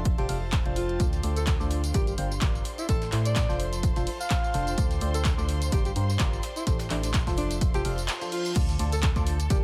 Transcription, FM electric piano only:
0.00 0.15 F3 medium
0.00 0.15 D4 medium
0.00 0.15 F4 medium
0.00 0.15 A4 medium
0.00 0.15 C5 loud
0.18 0.27 F3 medium
0.18 0.27 D4 medium
0.18 0.27 F4 medium
0.18 0.27 A4 medium
0.18 0.27 C5 loud
0.29 0.44 F3 medium
0.29 0.44 D4 medium
0.29 0.44 F4 medium
0.29 0.44 A4 medium
0.29 0.44 F5 medium
0.66 0.97 F3 medium
0.66 0.97 D4 medium
0.66 0.97 F4 medium
0.66 0.97 A4 medium
0.66 0.97 C5 medium
1.00 1.21 D3 medium
1.00 1.21 F4 medium
1.00 1.21 A4 medium
1.00 1.21 C5 medium
1.00 1.21 D5 medium
1.23 1.38 D3 medium
1.23 1.38 F4 medium
1.23 1.38 A4 medium
1.23 1.38 C5 medium
1.23 1.38 D5 medium
1.60 1.82 D3 loud
1.60 1.82 F4 medium
1.60 1.82 A4 medium
1.60 1.82 C5 medium
1.60 1.82 D5 loud
1.94 2.15 G3 medium
1.94 2.15 F4 medium
1.94 2.15 G4 medium
1.94 2.15 A#4 medium
1.94 2.15 D5 medium
2.18 2.33 G3 medium
2.18 2.33 F4 medium
2.18 2.33 G4 medium
2.18 2.33 A#4 medium
2.18 2.33 C5 medium
2.42 2.64 F4 medium
2.42 2.64 G4 medium
2.42 2.64 A#4 medium
2.42 2.64 D5 medium
2.89 3.10 A3 medium
2.89 3.10 E4 medium
2.89 3.10 G4 medium
2.89 3.10 A4 medium
2.89 3.10 C5 medium
3.12 3.46 A3 medium
3.12 3.46 E4 medium
3.12 3.46 G4 medium
3.12 3.46 A4 medium
3.12 3.46 C5 medium
3.49 3.93 F3 medium
3.49 3.93 D4 medium
3.49 3.93 F4 medium
3.49 3.93 A4 medium
3.49 3.93 C5 loud
3.96 4.09 F3 medium
3.96 4.09 D4 medium
3.96 4.09 F4 medium
3.96 4.09 A4 medium
3.96 4.09 C5 loud
4.54 4.75 D3 loud
4.54 4.75 D4 medium
4.54 4.75 F4 medium
4.54 4.75 A4 medium
4.54 4.75 C5 loud
4.78 4.99 D3 medium
4.78 4.99 F4 medium
4.78 4.99 A4 medium
4.78 4.99 C5 medium
4.78 4.99 D5 medium
5.01 5.16 D3 medium
5.01 5.16 F4 medium
5.01 5.16 A4 medium
5.01 5.16 C5 medium
5.01 5.16 D5 medium
5.38 5.60 D3 medium
5.38 5.60 F4 medium
5.38 5.60 A4 medium
5.38 5.60 C5 medium
5.38 5.60 D5 loud
5.72 5.93 G3 medium
5.72 5.93 F4 medium
5.72 5.93 G4 medium
5.72 5.93 A#4 medium
5.72 5.93 D5 medium
5.96 6.11 G3 medium
5.96 6.11 F4 medium
5.96 6.11 G4 medium
5.96 6.11 A#4 medium
5.96 6.11 C5 medium
6.20 6.42 F4 medium
6.20 6.42 G4 medium
6.20 6.42 A#4 medium
6.20 6.42 D5 loud
6.67 6.88 A3 medium
6.67 6.88 E4 medium
6.67 6.88 G4 medium
6.67 6.88 A4 medium
6.67 6.88 C5 medium
6.90 7.24 A3 medium
6.90 7.24 E4 medium
6.90 7.24 G4 medium
6.90 7.24 A4 medium
6.90 7.24 C5 medium
7.27 7.71 F3 medium
7.27 7.71 D4 medium
7.27 7.71 F4 medium
7.27 7.71 A4 medium
7.27 7.71 C5 loud
7.74 7.83 F3 loud
7.74 7.83 D4 medium
7.74 7.83 F4 medium
7.74 7.83 A4 medium
7.74 7.83 C5 loud
7.85 8.00 F3 medium
7.85 8.00 D4 medium
7.85 8.00 F4 medium
7.85 8.00 A4 medium
7.85 8.00 F5 medium
8.22 8.53 F3 medium
8.22 8.53 D4 medium
8.22 8.53 F4 medium
8.22 8.53 A4 medium
8.22 8.53 C5 medium
8.56 8.77 D3 medium
8.56 8.77 F4 medium
8.56 8.77 A4 medium
8.56 8.77 C5 medium
8.56 8.77 D5 medium
8.79 8.94 D3 medium
8.79 8.94 F4 medium
8.79 8.94 A4 medium
8.79 8.94 C5 medium
8.79 8.94 D5 medium
9.16 9.38 D3 medium
9.16 9.38 F4 medium
9.16 9.38 A4 medium
9.16 9.38 C5 medium
9.16 9.38 D5 loud
9.50 9.64 G3 medium
9.50 9.64 F4 medium
9.50 9.64 G4 medium
9.50 9.64 A#4 medium
9.50 9.64 D5 medium

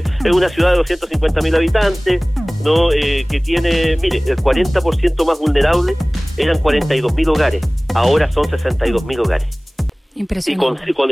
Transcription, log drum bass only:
0.00 0.34 D#2 loud
0.33 0.58 C#2 loud
1.28 1.40 D#2 medium
1.40 1.69 C#2 medium
1.68 2.07 G#1 loud
2.09 2.46 G#1 loud
2.48 2.99 G#2 loud
3.03 3.53 G#1 medium
3.56 3.82 A#1 medium
3.84 4.09 C#2 loud
4.11 4.61 C#2 medium
4.65 4.90 C2 medium
5.61 5.72 C#2 medium
5.73 5.98 C2 loud
6.00 6.39 D2 loud
6.42 6.78 D2 loud
6.82 7.32 D3 loud
7.35 7.85 D2 medium
7.89 8.14 F2 medium
8.17 8.42 D#2 loud
8.43 8.99 D#2 loud
8.98 9.23 C#2 loud

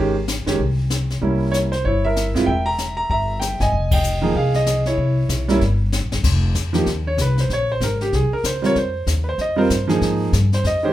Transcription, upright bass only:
0.00 0.43 G#1 medium
0.47 0.58 F#1 medium
0.59 1.19 C2 medium
1.22 1.81 C2 medium
1.84 2.31 G1 medium
2.35 2.46 G2 medium
2.47 3.07 E1 medium
3.10 3.57 G1 medium
3.60 3.71 G1 medium
3.72 4.32 F1 medium
4.35 4.95 C2 medium
4.97 5.27 C2 medium
5.29 5.58 B1 medium
5.60 5.99 G1 medium
6.02 6.12 A#1 medium
6.13 6.23 G1 medium
6.23 6.54 F1 medium
6.55 6.85 F2 medium
6.86 7.17 D#2 medium
7.17 7.48 C2 medium
7.49 7.80 A#1 medium
7.81 8.11 G#1 medium
8.12 8.30 C2 medium
8.31 muted upright bass stroke soft
8.44 8.74 C#2 medium
8.75 9.06 F2 medium
9.07 9.37 D#2 medium
9.38 9.69 F2 medium
9.70 10.00 G2 medium
10.01 10.32 G#2 medium
10.33 10.63 G2 medium
10.64 10.93 F2 medium

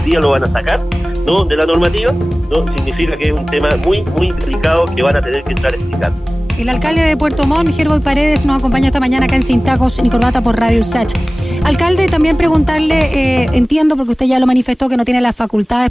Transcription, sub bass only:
0.00 0.19 F1 medium
0.22 0.55 F2 medium
0.58 0.89 F1 medium
0.92 1.24 F1 medium
1.38 1.49 F1 loud
1.74 2.05 F1 medium
2.08 2.41 F2 medium
2.44 2.75 F1 medium
2.78 3.10 F1 medium
3.24 3.35 F1 loud
3.60 3.91 F1 medium
3.94 4.27 F2 medium
4.30 4.61 F1 medium
4.64 4.97 F2 loud
5.10 5.21 F1 loud
5.46 5.77 F1 medium
5.80 6.13 F2 medium
6.16 6.47 F1 medium
6.50 6.83 F1 medium
6.96 7.07 F1 loud
7.32 7.63 F1 medium
7.66 7.99 F2 medium
8.02 8.33 F1 medium
8.36 8.69 F1 medium
8.83 8.93 F1 loud
9.18 9.50 F1 medium
9.52 9.85 F2 medium
9.88 10.19 F1 medium
10.22 10.55 F1 medium
10.69 10.79 F1 loud
11.04 11.36 F1 medium
11.38 11.71 F2 medium
11.74 12.05 F2 medium
12.08 12.41 F1 medium
12.55 12.65 F1 loud
12.90 13.22 F1 medium
13.24 13.57 F2 medium
13.60 13.65 F1 medium

